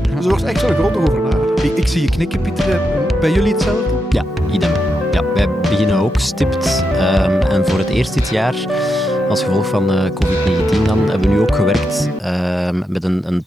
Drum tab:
CC |----------------|----------------|----------------|----------------|
SD |----o-------o---|----o-------o---|----o-------o---|----o-------o---|
T2 |--o--o----------|--o--o----------|--o--o----------|--o--o----------|
BD |o-------o-o---o-|o-------o-o-----|o-------o-o-----|o-------o-o-----|

CC |x---------------|x---------------|
SD |----------------|----o-------o---|
T2 |----------------|--o--o----------|
BD |o---------------|o-------o-o-----|